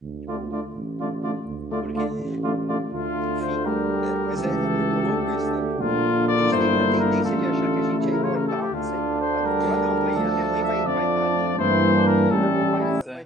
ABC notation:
X:1
M:6/8
L:1/16
Q:3/8=83
K:Dm
V:1 name="Trumpet"
z2 d2 d2 z2 d2 d2 | z2 d2 d2 z2 d2 d2 | F4 c2 B6 | A8- A2 z2 |
F4 d2 c4 B2 | A6 z B ^c B A G | F4 c2 B6 | A4 e2 d6 |
c4 B2 A4 E2 |]
V:2 name="Flugelhorn"
z2 F2 F2 z2 F2 F2 | z2 F2 F2 z2 F2 F2 | F6 G6- | G12 |
F6 E6 | F6 E2 F2 G2 | D12- | D12 |
E3 D3 ^C6 |]
V:3 name="French horn"
z2 A,2 A,2 z2 A,2 A,2 | z2 A,2 A,2 z2 A,2 A,2 | A,6 G,6 | A,12 |
B,12 | A,12- | A,4 z2 G,6 | A,12 |
B,6 A,6 |]
V:4 name="Trombone" clef=bass
z2 D,2 D,2 z2 D,2 D,2 | z2 D,2 D,2 z2 D,2 D,2 | D,12 | E,6 D,6- |
D,12- | D,6 ^C,4 z2 | D,12 | F,12 |
E,6 G,6 |]
V:5 name="Tuba" clef=bass
D,,6 A,,,6 | D,,6 A,,,6 | D,,12 | ^C,,6 D,,6 |
B,,,6 G,,,6 | A,,,8- A,,,2 z2 | D,,12- | D,,6 F,,6 |
G,,6 A,,,6 |]